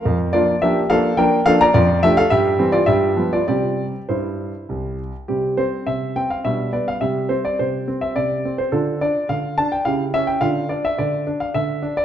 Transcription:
<<
  \new Staff \with { instrumentName = "Grand piano" } { \time 3/4 \key bes \lydian \tempo 4 = 106 << { <bes' f''>8 <f' d''>8 <g' e''>8 <a' f''>8 <bes' g''>8 <a' f''>16 <d'' bes''>16 | \key c \major <f' d''>8 <g' e''>16 <a' f''>16 <g' e''>8. <f' d''>16 <g' e''>8. <f' d''>16 | <g' d''>4 <e' c''>4. r8 | g'8 c''8 e''8 g''16 f''16 e''8 d''16 f''16 |
e''8 c''16 d''16 c''8. e''16 d''8. c''16 | a'8 d''8 f''8 a''16 g''16 f''8 e''16 g''16 | f''8 d''16 e''16 d''8. f''16 e''8. d''16 | } \\ { r2. | r2. | r2. | <g c'>2 <g d'>4 |
<g g'>2. | <d' f'>2 <e' g'>4 | <d' f'>2. | } >> }
  \new Staff \with { instrumentName = "Grand piano" } { \clef bass \time 3/4 \key bes \lydian f,8 <f bes d'>8 <f bes d'>8 <f bes d'>8 <f bes d'>8 <f bes d'>8 | \key c \major f,8 <f a d'>8 g,8 <e g c'>8 g,8 <f g b>8 | <c g c'>4 g,4 c,4 | c8 c'8 c8 c'8 b,8 b8 |
c8 c'8 c8 c'8 c8 c'8 | d8 d'8 d8 d'8 cis8 cis'8 | d8 d'8 d8 d'8 d8 d'8 | }
>>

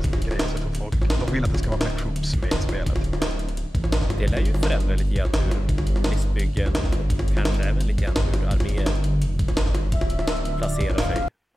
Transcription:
<<
  \new Staff \with { instrumentName = "Soft synth lead" } { \time 4/4 \key d \minor \tempo 4 = 170 r1 | r1 | r1 | r1 |
r1 | r1 | r1 | e''2 d''4 f''4 | }
  \new Staff \with { instrumentName = "Analog synth pad" } { \time 4/4 \key d \minor r1 | r1 | r1 | r1 |
r1 | r1 | r1 | <f c' d' f'>1 | }
  \new Staff \with { instrumentName = "Detuned saw bass" } { \clef bass \time 4/4 \key d \minor d,,8 d,,4. d,,16 r16 a,,8. d,,8. | d,,8 d,,2 r8 d,,4~ | d,,8 d,,4. d,,16 r16 a,,8. f,,16 g,,8 | g,,8 g,,2 r8 g,,4~ |
g,,8 g,,4. g,,16 r16 d,8. g,,8. | g,,8 g,,2 r8 g,,4~ | g,,8 g,,4. f,,8 d,,8 g,,4 | d,,8 d,,2 r8 d,,4 | }
  \new DrumStaff \with { instrumentName = "Drums" } \drummode { \time 4/4 <hh bd>16 sn16 hh16 sn16 <hh sn>16 hh16 hh8 hh8 <hh bd>16 sn16 <hh sn>16 <bd sn>16 <hh sn>8 | <hh bd>16 sn16 hh16 sn16 <hh sn>16 hh16 hh8 hh8 <hh bd>16 sn16 <hh sn>16 bd16 <hh sn>8 | <hh bd>16 sn16 hh16 sn16 <hh sn>16 hh16 hh16 hh16 hh8 <hh bd>16 sn16 <hh sn>16 <bd sn>16 <hh sn>8 | <hh bd>16 sn16 hh16 sn16 <hh sn>16 hh16 hh8 hh8 <hh bd>16 sn16 <hh sn>16 bd16 <hh sn>8 |
<hh bd>16 sn16 hh16 sn16 <hh sn>16 hh16 hh8 hh8 <hh bd>16 sn16 <hh sn>16 <bd sn>16 <hh sn>8 | <hh bd>16 sn16 hh16 sn16 <hh sn>16 hh16 hh8 hh8 <hh bd>16 sn16 <hh sn>16 bd16 <hh sn>8 | <hh bd>16 <hh sn>16 hh16 sn16 <hh sn>16 hh16 hh8 hh8 <hh bd>16 <hh sn>16 <hh sn>16 <bd sn>16 <hh sn>8 | <hh bd>16 sn16 hh16 sn16 <hh sn>16 hh16 hh8 hh8 <hh bd>16 sn16 <hh sn>16 bd16 <hh sn>8 | }
>>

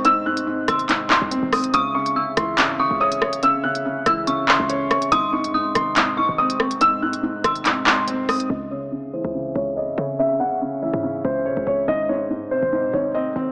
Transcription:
<<
  \new Staff \with { instrumentName = "Synth bell" } { \time 4/4 \key cis \minor \tempo 4 = 142 r4. bis''4. r4 | cis'''4 e'''4. dis'''4. | r4. e'''8 cis'''2 | bis''4 dis'''4. cis'''4. |
r4. bis''4. r4 | r1 | r1 | r1 | }
  \new Staff \with { instrumentName = "Grand piano" } { \time 4/4 \key cis \minor e'''8 fis'''8 r8 e'''4 bis''4 dis'''8 | dis'''8 cis'''8 r8 bis''4 cis'''8 dis'''8 r8 | e'''8 fis'''8 r8 e'''4 bis''4 cis'''8 | dis'''8 cis'''8 r8 bis''4 cis'''8 dis'''8 r8 |
e'''8 fis'''8 r8 e'''4 bis''4 dis'''8 | dis''8 cis''8 r8 bis'4 cis''8 dis''8 r8 | e''8 fis''8 r8 e''4 bis'4 cis''8 | dis''8 cis''8 r8 bis'4 cis''8 dis''8 r8 | }
  \new Staff \with { instrumentName = "Glass harmonica" } { \time 4/4 \key cis \minor <gis bis dis'>1 | <cis' gis' e''>1~ | <cis' gis' e''>1 | <gis bis dis'>1~ |
<gis bis dis'>1 | <cis' gis' e''>1~ | <cis' gis' e''>1 | <gis bis bis'>1 | }
  \new Staff \with { instrumentName = "Felt piano" } { \clef bass \time 4/4 \key cis \minor <gis, bis>8 gis,8 gis,8 bis,8 gis,8 gis,8 bis8 bis8 | cis8 cis8 cis8 e8 cis8 cis8 cis''8 cis''8 | cis8 cis8 cis8 e8 cis8 cis8 cis''8 cis''8 | gis,8 gis,8 gis,8 bis,8 gis,8 gis,8 bis8 bis8 |
gis,8 gis,8 gis,8 bis,8 gis,8 gis,8 bis8 bis8 | cis8 cis8 cis8 e8 cis8 cis8 cis''8 cis''8 | cis8 cis8 cis8 e8 cis8 cis8 cis''8 cis''8 | gis,8 gis,8 gis,8 bis,8 gis,8 gis,8 bis8 bis8 | }
  \new Staff \with { instrumentName = "808-style bass" } { \clef bass \time 4/4 \key cis \minor gis,,16 a,,4~ a,,16 gis,,4~ gis,,16 bis,,8 gis,,8. | cis,4. cis,8 gis,16. cis,16. cis,4~ cis,16~ | cis,4. cis,8. r8 cis,8. r8 | gis,,8. gis,16. gis,,16. gis,,4~ gis,,16 gis,,4~ gis,,16~ |
gis,,16 a,,4~ a,,16 gis,,8 r2 | cis,4.~ cis,16 cis,8. cis,8. gis,16 cis8~ | cis4.~ cis16 gis,8. cis,8 cis16 cis,16 cis,8 | gis,,4 gis,16. gis,,16. gis,,8 bis,16 gis,,4 gis,,8 | }
  \new DrumStaff \with { instrumentName = "Drums" } \drummode { \time 4/4 hh8. hh16 r8 <hh ss>16 hh16 <hc hh>8 hc8 hh8 <hho ss>16 hh16 | hh8. hh16 r8 <hh ss>8 <hc hh>4 r16 hh16 ss16 hh16 | hh8. hh16 r8 <hh ss>8 hh8 hc8 hh8 <hh ss>16 hh16 | hh8. hh16 r8 <hh ss>8 <hc hh>4 r16 hh16 ss16 hh16 |
hh8. hh16 r8 <hh ss>16 hh16 <hc hh>8 hc8 hh8 <hho ss>16 hh16 | r4 r4 r4 r4 | r4 r4 r4 r4 | r4 r4 r4 r4 | }
>>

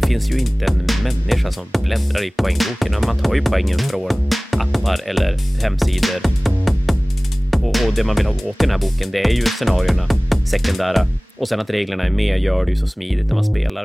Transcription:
<<
  \new Staff \with { instrumentName = "808-style bass" } { \clef bass \time 4/4 \key fis \dorian \tempo 4 = 140 gis,,4. gis,,4. gis,,8 r8 | cis,4 r8 cis,8 r8 cis,8 cis,8 cis,8 | cis,8. cis16 r8 cis,8 r8 cis,8 cis,8 r8 | fis,,4. fis,,8 r8 fis,,8 fis,8 fis,,8 |
fis,,4. fis,,4. fis,,8 r8 | e,,4 r8 e,,8 r8 e,,8 e,,8 e,,8 | e,,8. e,16 r8 e,,8 r2 | gis,,4. gis,,8 r8 gis,,8 gis,8 gis,,8 | }
  \new DrumStaff \with { instrumentName = "Drums" } \drummode { \time 4/4 \tuplet 3/2 { <hh bd>16 r16 r16 hh16 hh16 hh16 } hh8 <hh bd>8 <hh sn>8 hh8 <hh bd>8 hh8 | <hh bd>8 hho8 hh8 <hh bd>32 hh32 hh32 hh32 <hh sn>8 <hh bd>16 hh16 <hh bd>8 <hh bd>8 | <hh bd>8 <hh hho>32 hh32 <hh sn>32 hh32 hh8 <hh bd>8 <hh sn>8 <hh bd>8 <hh bd>16 hh16 hh8 | <hh bd>8 hho8 hh8 <hh bd>32 hh32 hh32 hh32 <hh sn>8 <hh bd>16 hh16 <hh bd>8 <hh bd>8 |
\tuplet 3/2 { <hh bd>16 r16 r16 hh16 hh16 hh16 } hh8 <hh bd>8 <hh sn>8 hh8 <hh bd>8 hh8 | <hh bd>8 hho8 hh8 <hh bd>32 hh32 hh32 hh32 <hh sn>8 <hh bd>16 hh16 <hh bd>8 <hh bd>8 | <hh bd>8 <hh hho>32 hh32 <hh sn>32 hh32 hh8 <hh bd>8 r4 r4 | hh8 hh8 hh8 hh32 hh32 hh32 hh32 hh8 hh16 hh16 hh8 hh8 | }
>>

